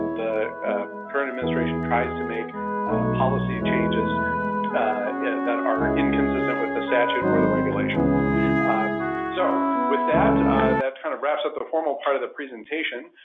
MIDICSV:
0, 0, Header, 1, 6, 480
1, 0, Start_track
1, 0, Key_signature, 4, "major"
1, 0, Tempo, 745342
1, 913, Time_signature, 3, 2, 24, 8
1, 1863, Tempo, 722892
1, 7119, End_track
2, 0, Start_track
2, 0, Title_t, "Trumpet"
2, 0, Program_c, 0, 56
2, 0, Note_on_c, 0, 73, 48
2, 193, Note_on_c, 0, 71, 39
2, 202, Note_off_c, 0, 73, 0
2, 673, Note_off_c, 0, 71, 0
2, 677, Note_on_c, 0, 76, 44
2, 911, Note_off_c, 0, 76, 0
2, 917, Note_on_c, 0, 68, 59
2, 1604, Note_off_c, 0, 68, 0
2, 1635, Note_on_c, 0, 71, 61
2, 1872, Note_on_c, 0, 73, 65
2, 1882, Note_off_c, 0, 71, 0
2, 2340, Note_off_c, 0, 73, 0
2, 2344, Note_on_c, 0, 71, 72
2, 3062, Note_on_c, 0, 68, 62
2, 3072, Note_off_c, 0, 71, 0
2, 3308, Note_on_c, 0, 66, 68
2, 3318, Note_off_c, 0, 68, 0
2, 3789, Note_off_c, 0, 66, 0
2, 3797, Note_on_c, 0, 68, 74
2, 4493, Note_off_c, 0, 68, 0
2, 4507, Note_on_c, 0, 71, 73
2, 4737, Note_on_c, 0, 72, 66
2, 4747, Note_off_c, 0, 71, 0
2, 5051, Note_off_c, 0, 72, 0
2, 5216, Note_on_c, 0, 68, 80
2, 5905, Note_off_c, 0, 68, 0
2, 5918, Note_on_c, 0, 66, 75
2, 6160, Note_off_c, 0, 66, 0
2, 6176, Note_on_c, 0, 64, 78
2, 6658, Note_off_c, 0, 64, 0
2, 6668, Note_on_c, 0, 69, 88
2, 7119, Note_off_c, 0, 69, 0
2, 7119, End_track
3, 0, Start_track
3, 0, Title_t, "Flugelhorn"
3, 0, Program_c, 1, 56
3, 0, Note_on_c, 1, 64, 62
3, 400, Note_off_c, 1, 64, 0
3, 907, Note_on_c, 1, 64, 44
3, 1080, Note_off_c, 1, 64, 0
3, 1850, Note_on_c, 1, 63, 47
3, 2026, Note_off_c, 1, 63, 0
3, 2339, Note_on_c, 1, 64, 46
3, 2512, Note_off_c, 1, 64, 0
3, 3786, Note_on_c, 1, 64, 53
3, 3957, Note_off_c, 1, 64, 0
3, 4739, Note_on_c, 1, 63, 57
3, 4911, Note_off_c, 1, 63, 0
3, 5225, Note_on_c, 1, 59, 58
3, 5392, Note_off_c, 1, 59, 0
3, 6660, Note_on_c, 1, 57, 64
3, 6834, Note_off_c, 1, 57, 0
3, 7119, End_track
4, 0, Start_track
4, 0, Title_t, "French horn"
4, 0, Program_c, 2, 60
4, 427, Note_on_c, 2, 59, 35
4, 530, Note_off_c, 2, 59, 0
4, 1394, Note_on_c, 2, 59, 46
4, 1613, Note_off_c, 2, 59, 0
4, 1631, Note_on_c, 2, 56, 43
4, 1860, Note_off_c, 2, 56, 0
4, 1869, Note_on_c, 2, 54, 47
4, 2337, Note_off_c, 2, 54, 0
4, 2345, Note_on_c, 2, 56, 47
4, 2585, Note_on_c, 2, 57, 49
4, 2595, Note_off_c, 2, 56, 0
4, 2827, Note_on_c, 2, 56, 49
4, 2837, Note_off_c, 2, 57, 0
4, 3063, Note_off_c, 2, 56, 0
4, 3067, Note_on_c, 2, 59, 51
4, 3311, Note_on_c, 2, 61, 65
4, 3321, Note_off_c, 2, 59, 0
4, 4741, Note_off_c, 2, 61, 0
4, 4745, Note_on_c, 2, 60, 62
4, 5225, Note_on_c, 2, 61, 62
4, 5235, Note_off_c, 2, 60, 0
4, 5458, Note_off_c, 2, 61, 0
4, 5462, Note_on_c, 2, 64, 72
4, 5980, Note_off_c, 2, 64, 0
4, 6172, Note_on_c, 2, 61, 63
4, 6401, Note_off_c, 2, 61, 0
4, 6418, Note_on_c, 2, 59, 65
4, 6661, Note_off_c, 2, 59, 0
4, 6667, Note_on_c, 2, 61, 68
4, 6909, Note_on_c, 2, 57, 58
4, 6919, Note_off_c, 2, 61, 0
4, 7119, Note_off_c, 2, 57, 0
4, 7119, End_track
5, 0, Start_track
5, 0, Title_t, "Trombone"
5, 0, Program_c, 3, 57
5, 423, Note_on_c, 3, 56, 36
5, 527, Note_off_c, 3, 56, 0
5, 918, Note_on_c, 3, 59, 47
5, 1086, Note_off_c, 3, 59, 0
5, 1865, Note_on_c, 3, 57, 47
5, 2035, Note_off_c, 3, 57, 0
5, 2341, Note_on_c, 3, 56, 49
5, 2513, Note_off_c, 3, 56, 0
5, 3790, Note_on_c, 3, 56, 53
5, 3959, Note_off_c, 3, 56, 0
5, 4738, Note_on_c, 3, 54, 56
5, 4910, Note_off_c, 3, 54, 0
5, 5223, Note_on_c, 3, 52, 58
5, 5391, Note_off_c, 3, 52, 0
5, 6665, Note_on_c, 3, 52, 59
5, 6837, Note_off_c, 3, 52, 0
5, 7119, End_track
6, 0, Start_track
6, 0, Title_t, "Tuba"
6, 0, Program_c, 4, 58
6, 912, Note_on_c, 4, 40, 48
6, 1310, Note_off_c, 4, 40, 0
6, 1862, Note_on_c, 4, 35, 49
6, 2263, Note_off_c, 4, 35, 0
6, 2340, Note_on_c, 4, 40, 55
6, 2744, Note_off_c, 4, 40, 0
6, 3784, Note_on_c, 4, 37, 58
6, 4184, Note_off_c, 4, 37, 0
6, 4739, Note_on_c, 4, 32, 59
6, 5140, Note_off_c, 4, 32, 0
6, 5221, Note_on_c, 4, 37, 64
6, 5618, Note_off_c, 4, 37, 0
6, 6665, Note_on_c, 4, 37, 68
6, 7064, Note_off_c, 4, 37, 0
6, 7119, End_track
0, 0, End_of_file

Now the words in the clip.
the uh, current administration tries to make uh, policy changes uh, that are inconsistent with the statute or the regulations. Um, so with that, uh, that kind of wraps up the formal part of the presentation.